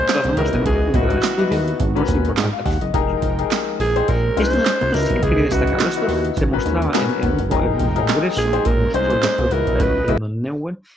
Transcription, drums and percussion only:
0.08 snare, clap, closed hi-hat
0.24 closed hi-hat
0.37 closed hi-hat
0.53 kick, closed hi-hat
0.66 kick, closed hi-hat
0.94 kick, closed hi-hat
1.10 closed hi-hat
1.23 snare, clap, closed hi-hat
1.39 closed hi-hat
1.52 open hi-hat
1.68 closed hi-hat
1.80 kick, closed hi-hat
1.97 closed hi-hat
2.08 kick, closed hi-hat
2.25 closed hi-hat
2.37 snare, clap, closed hi-hat
2.66 kick, open hi-hat
2.81 closed hi-hat
2.94 kick, closed hi-hat
3.22 kick, closed hi-hat
3.39 closed hi-hat
3.51 snare, clap, closed hi-hat
3.80 open hi-hat
3.96 closed hi-hat
4.08 kick, closed hi-hat
4.37 closed hi-hat
4.53 closed hi-hat
4.65 snare, clap, closed hi-hat
4.81 closed hi-hat
4.94 closed hi-hat
5.10 kick, closed hi-hat
5.23 kick, closed hi-hat
5.51 kick, closed hi-hat
5.67 closed hi-hat
5.80 snare, clap, closed hi-hat
6.09 open hi-hat
6.25 closed hi-hat
6.37 kick, closed hi-hat
6.66 closed hi-hat
6.82 closed hi-hat
6.94 snare, clap, closed hi-hat
7.10 closed hi-hat
7.23 kick, closed hi-hat
7.39 closed hi-hat
7.51 kick, closed hi-hat
7.79 kick, closed hi-hat
7.96 closed hi-hat
8.08 snare, clap, closed hi-hat
8.37 open hi-hat
8.53 closed hi-hat
8.65 kick, closed hi-hat
8.94 closed hi-hat
9.10 closed hi-hat
9.23 snare, clap, closed hi-hat
9.38 closed hi-hat
9.51 closed hi-hat
9.67 kick, closed hi-hat
9.80 kick, closed hi-hat
10.08 kick, closed hi-hat

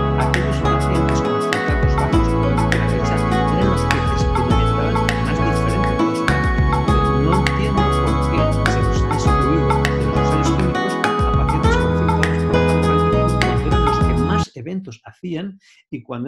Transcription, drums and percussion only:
0.20 low woodblock, shaker
0.34 finger snap, shaker
0.51 shaker
0.81 shaker
0.95 shaker
1.09 finger snap, shaker
1.41 shaker
1.53 finger snap, shaker
1.68 kick, shaker
1.83 kick
1.98 low woodblock, shaker
2.13 kick, shaker
2.28 shaker
2.58 low woodblock, shaker
2.72 finger snap, shaker
2.88 shaker
3.18 shaker
3.32 shaker
3.48 shaker
3.77 shaker
3.91 finger snap, shaker
4.06 kick, shaker
4.21 kick
4.35 low woodblock, shaker
4.50 kick, shaker
4.66 shaker
4.95 low woodblock, shaker
5.09 finger snap, shaker
5.25 shaker
5.55 shaker
5.69 shaker
5.84 finger snap, shaker
6.15 shaker
6.28 finger snap, shaker
6.44 kick, shaker
6.58 kick
6.73 low woodblock, shaker
6.88 kick, shaker
7.04 shaker
7.32 low woodblock, shaker
7.47 finger snap, shaker
7.64 shaker
7.92 shaker
8.07 shaker
8.22 shaker
8.52 shaker
8.66 finger snap, shaker
8.81 kick, shaker
8.96 kick
9.11 low woodblock, shaker
9.25 kick, shaker
9.41 shaker
9.70 low woodblock, shaker
9.85 finger snap, shaker
10.01 shaker
10.30 shaker
10.46 shaker
10.60 finger snap, shaker
10.89 shaker
11.04 finger snap, shaker
11.19 kick, shaker
11.34 kick
11.49 low woodblock, shaker
11.63 kick, shaker
11.80 shaker
12.08 low woodblock, shaker
12.23 finger snap, shaker
12.38 shaker
12.68 shaker
12.83 shaker
12.98 shaker
13.28 shaker
13.42 finger snap, shaker
13.57 kick, shaker
13.71 kick
13.87 low woodblock, shaker
14.01 kick, shaker
14.17 shaker

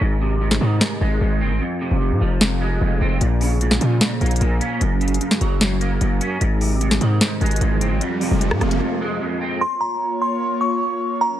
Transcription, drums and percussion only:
0.51 snare
0.81 snare
2.41 snare
3.21 closed hi-hat
3.41 open hi-hat
3.61 closed hi-hat
3.71 snare
3.81 closed hi-hat
4.01 snare, closed hi-hat
4.21 closed hi-hat
4.26 closed hi-hat
4.31 closed hi-hat
4.36 closed hi-hat
4.41 closed hi-hat
4.61 closed hi-hat
4.81 closed hi-hat
5.01 closed hi-hat
5.08 closed hi-hat
5.14 closed hi-hat
5.21 closed hi-hat
5.31 snare
5.41 closed hi-hat
5.61 snare, closed hi-hat
5.81 closed hi-hat
6.01 closed hi-hat
6.21 closed hi-hat
6.41 closed hi-hat
6.61 open hi-hat
6.81 closed hi-hat
6.91 snare
7.01 closed hi-hat
7.21 snare, closed hi-hat
7.41 closed hi-hat
7.46 closed hi-hat
7.51 closed hi-hat
7.56 closed hi-hat
7.61 closed hi-hat
7.81 closed hi-hat
8.01 closed hi-hat
8.21 open hi-hat
8.41 closed hi-hat
8.51 cross-stick
8.61 cross-stick, closed hi-hat
8.71 closed hi-hat

